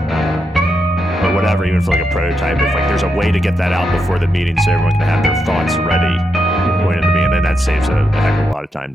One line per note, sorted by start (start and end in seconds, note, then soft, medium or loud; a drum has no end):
0.00 0.46 D#2 medium
0.00 0.56 F#5 loud
0.09 0.35 G#2 medium
0.09 0.35 F#3 medium
0.09 0.35 A#3 medium
0.09 0.34 C4 medium
0.55 1.14 F2 medium
0.55 1.24 D#5 medium
0.55 muted overdriven electric guitar stroke soft
0.97 1.10 G#2 medium
0.97 1.09 F#3 medium
0.97 1.09 A#3 medium
0.97 1.09 C4 loud
1.10 1.29 G#2 medium
1.10 1.28 F#3 medium
1.10 1.28 A#3 medium
1.10 1.28 C4 medium
1.22 1.60 F#2 medium
1.22 1.91 D5 medium
1.43 muted overdriven electric guitar stroke soft
1.65 1.86 F2 medium
1.89 2.48 C#2 medium
1.89 2.59 F5 medium
2.11 muted overdriven electric guitar stroke soft
2.31 2.47 C#3 medium
2.31 2.47 F3 medium
2.31 2.47 B3 medium
2.31 2.48 D#4 medium
2.56 3.15 C#2 medium
2.56 3.72 D#5 medium
2.56 muted overdriven electric guitar stroke soft
2.77 3.03 C#3 medium
2.77 3.03 F3 medium
2.77 3.03 B3 medium
2.77 3.03 D#4 medium
3.22 3.81 F2 medium
3.22 muted overdriven electric guitar stroke soft
3.66 3.77 C#3 medium
3.66 3.77 F3 medium
3.66 3.77 B3 medium
3.66 3.76 D#4 loud
3.72 4.31 C#5 medium
3.77 3.97 C#3 medium
3.77 3.96 F3 medium
3.77 3.96 B3 medium
3.77 3.96 D#4 medium
3.89 4.48 F#1 medium
4.11 muted overdriven electric guitar stroke medium
4.57 5.16 G#1 loud
4.57 5.24 G#5 loud
4.79 muted overdriven electric guitar stroke soft
5.00 5.15 G#2 medium
5.00 5.16 F#3 loud
5.00 5.16 A#3 loud
5.00 5.16 C4 loud
5.24 5.83 D#2 medium
5.24 5.36 F#5 medium
5.24 muted overdriven electric guitar stroke soft
5.46 5.72 G#2 medium
5.46 5.71 F#3 medium
5.46 5.71 A#3 medium
5.46 5.71 C4 medium
5.68 5.89 D#5 medium
5.91 6.50 F2 medium
5.91 6.03 F#5 medium
5.91 muted overdriven electric guitar stroke soft
6.34 6.46 G#2 medium
6.34 6.46 F#3 medium
6.34 6.45 A#3 medium
6.34 6.45 C4 medium
6.34 6.98 D#5 medium
6.46 6.65 G#2 medium
6.46 6.65 F#3 medium
6.46 6.64 A#3 medium
6.46 6.65 C4 medium
6.58 6.96 F#2 medium
6.79 muted overdriven electric guitar stroke medium
7.01 7.22 F2 medium
7.01 8.53 D#5 medium
7.24 7.83 C2 loud
7.46 muted overdriven electric guitar stroke soft
7.67 7.83 G#2 medium
7.67 7.83 F#3 medium
7.67 7.83 A#3 medium
7.67 7.84 C4 medium
7.91 8.51 G#1 medium
7.91 muted overdriven electric guitar stroke soft
8.13 8.39 G#2 medium
8.13 8.39 F#3 medium
8.13 8.39 A#3 medium
8.13 8.39 C4 medium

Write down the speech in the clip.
Uh, or whatever, even for like a prototype, if like there's a way to get that out before the meeting so everyone can have their thoughts ready mm-hmm. going into the meeting, then that saves a, a, heck of a lot of time